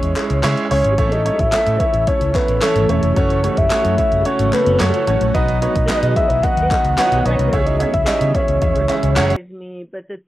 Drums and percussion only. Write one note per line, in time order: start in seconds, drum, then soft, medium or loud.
0.03 closed hi-hat medium
0.16 clap medium
0.16 closed hi-hat medium
0.30 closed hi-hat medium
0.43 snare loud
0.43 clap loud
0.43 clap medium
0.43 closed hi-hat medium
0.57 closed hi-hat medium
0.71 open hi-hat medium
0.84 closed hi-hat medium
0.98 kick loud
0.98 closed hi-hat loud
1.12 closed hi-hat medium
1.26 closed hi-hat medium
1.39 kick loud
1.39 closed hi-hat medium
1.52 snare loud
1.52 clap loud
1.52 clap medium
1.52 closed hi-hat loud
1.67 closed hi-hat medium
1.80 kick loud
1.80 closed hi-hat medium
1.94 closed hi-hat medium
2.07 kick loud
2.07 closed hi-hat medium
2.21 closed hi-hat medium
2.35 kick loud
2.35 clap medium
2.35 closed hi-hat medium
2.48 closed hi-hat medium
2.61 snare loud
2.61 clap loud
2.61 clap medium
2.61 closed hi-hat loud
2.76 closed hi-hat medium
2.89 closed hi-hat medium
3.03 closed hi-hat medium
3.16 kick loud
3.16 closed hi-hat loud
3.30 closed hi-hat medium
3.44 closed hi-hat medium
3.57 kick loud
3.57 closed hi-hat medium
3.70 snare loud
3.70 clap loud
3.70 clap medium
3.70 closed hi-hat medium
3.85 closed hi-hat medium
3.98 kick loud
3.98 closed hi-hat medium
4.12 closed hi-hat medium
4.25 closed hi-hat medium
4.39 closed hi-hat medium
4.53 clap medium
4.53 closed hi-hat medium
4.66 closed hi-hat medium
4.79 snare loud
4.79 clap loud
4.79 clap medium
4.79 closed hi-hat medium
4.94 closed hi-hat medium
5.07 closed hi-hat medium
5.21 closed hi-hat medium
5.35 kick loud
5.35 closed hi-hat loud
5.48 closed hi-hat medium
5.62 closed hi-hat medium
5.76 kick loud
5.76 closed hi-hat medium
5.88 snare medium
5.88 clap medium
5.88 clap loud
5.88 closed hi-hat medium
6.03 closed hi-hat medium
6.16 kick loud
6.16 closed hi-hat medium
6.30 closed hi-hat medium
6.43 kick loud
6.43 closed hi-hat medium
6.57 closed hi-hat medium
6.71 kick loud
6.71 clap medium
6.71 closed hi-hat medium
6.85 closed hi-hat medium
6.98 snare loud
6.98 clap loud
6.98 clap medium
6.98 closed hi-hat loud
7.12 closed hi-hat medium
7.26 closed hi-hat medium
7.39 closed hi-hat medium
7.53 kick loud
7.53 closed hi-hat loud
7.67 closed hi-hat medium
7.80 closed hi-hat medium
7.94 kick loud
7.94 closed hi-hat medium
8.07 snare loud
8.07 clap medium
8.07 clap loud
8.07 closed hi-hat medium
8.21 closed hi-hat medium
8.35 kick loud
8.35 closed hi-hat medium
8.48 closed hi-hat medium
8.62 kick loud
8.62 closed hi-hat medium
8.76 closed hi-hat medium
8.89 clap medium
8.89 closed hi-hat medium
9.03 closed hi-hat medium
9.16 snare loud
9.16 clap loud
9.16 clap medium
9.16 closed hi-hat medium
9.30 closed hi-hat medium